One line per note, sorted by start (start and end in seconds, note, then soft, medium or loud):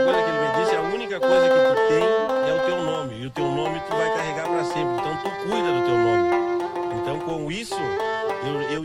0.00 0.14 C4 medium
0.00 0.12 C5 loud
0.08 0.13 C4 medium
0.08 0.68 A4 loud
0.12 0.51 A3 medium
0.12 0.53 A4 medium
0.53 0.66 A3 medium
0.53 0.70 A4 medium
0.66 1.05 G3 medium
0.66 1.07 G4 medium
0.66 1.08 G4 medium
1.19 1.76 C4 medium
1.19 1.28 C4 medium
1.19 1.75 C5 loud
1.32 1.34 C4 medium
1.32 1.42 C4 medium
1.43 1.49 C4 medium
1.51 1.57 C4 medium
1.59 1.64 C4 medium
1.65 1.71 C4 medium
1.73 2.00 A3 medium
1.73 2.00 A4 medium
1.73 2.01 A4 medium
2.01 2.26 A3 medium
2.01 2.25 A4 medium
2.01 2.19 A4 medium
2.20 2.27 D4 soft
2.26 3.09 C4 medium
2.26 2.35 C4 medium
2.26 3.06 C5 medium
2.36 2.42 C4 soft
2.43 2.49 C4 medium
2.50 2.57 C4 soft
2.59 2.62 C4 soft
2.63 2.70 C4 soft
2.72 2.78 C4 soft
2.79 2.86 C4 soft
2.87 2.93 C4 soft
2.94 3.01 C4 soft
3.36 3.62 F3 medium
3.36 3.67 F4 medium
3.65 3.90 G3 medium
3.65 3.94 G4 medium
3.91 4.17 A3 medium
3.91 4.19 A4 medium
4.17 4.43 G3 medium
4.17 4.45 G4 medium
4.45 4.69 F3 medium
4.45 4.71 F4 medium
4.70 4.96 F3 medium
4.70 4.97 F4 medium
4.98 5.23 G3 medium
4.98 5.24 G4 medium
5.25 5.50 G3 medium
5.25 5.54 G4 medium
5.52 6.29 F3 medium
5.52 6.60 F4 loud
6.32 6.58 G3 medium
6.60 6.73 F3 medium
6.60 6.67 F4 medium
6.65 6.75 G4 medium
6.73 6.82 F3 medium
6.73 7.43 F4 medium
6.83 6.89 F3 soft
6.90 6.96 F3 soft
6.97 7.04 F3 soft
7.06 7.12 F3 soft
7.14 7.19 F3 soft
7.20 7.27 F3 soft
7.29 7.35 F3 soft
7.70 7.98 G3 medium
7.70 7.98 G4 medium
7.70 7.97 G4 medium
7.97 8.26 A3 medium
7.97 8.24 A4 medium
7.97 8.30 A4 medium
8.25 8.55 G4 medium
8.25 8.57 G4 medium
8.29 8.78 G3 medium
8.53 8.78 A4 medium